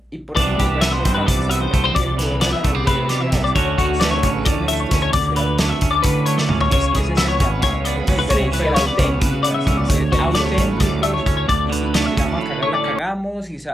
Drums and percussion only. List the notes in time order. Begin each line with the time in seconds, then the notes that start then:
0.37 kick, closed hi-hat
0.59 kick, closed hi-hat
0.81 snare, closed hi-hat
1.05 kick, closed hi-hat
1.28 kick, closed hi-hat
1.51 closed hi-hat
1.73 kick, closed hi-hat
1.96 kick, closed hi-hat
2.19 snare, closed hi-hat
2.41 snare, closed hi-hat
2.64 kick, closed hi-hat
2.87 kick, closed hi-hat
3.09 snare, closed hi-hat
3.32 kick, snare, closed hi-hat
3.56 kick, closed hi-hat
3.78 kick, closed hi-hat
4.01 snare, closed hi-hat
4.23 kick, closed hi-hat
4.45 kick, closed hi-hat
4.68 closed hi-hat
4.91 kick, snare, closed hi-hat
5.13 kick, closed hi-hat
5.36 closed hi-hat
5.58 snare, closed hi-hat
5.81 kick, closed hi-hat
6.03 kick, closed hi-hat
6.26 closed hi-hat
6.38 snare
6.49 mid tom
6.61 floor tom
6.71 kick, closed hi-hat
6.94 kick, closed hi-hat
7.17 snare, closed hi-hat
7.40 kick, closed hi-hat
7.62 kick, snare, closed hi-hat
7.85 closed hi-hat
8.07 kick, closed hi-hat
8.30 kick, closed hi-hat
8.53 closed hi-hat
8.76 snare, closed hi-hat
8.99 kick, closed hi-hat
9.21 kick, closed hi-hat
9.44 closed hi-hat
9.67 kick, closed hi-hat
9.90 kick, closed hi-hat
10.13 kick, closed hi-hat
10.35 snare, closed hi-hat
10.58 kick, closed hi-hat
10.80 kick, snare, closed hi-hat
11.03 closed hi-hat
11.26 kick, closed hi-hat
11.49 kick, closed hi-hat
11.72 closed hi-hat
11.94 snare, closed hi-hat
12.17 kick, closed hi-hat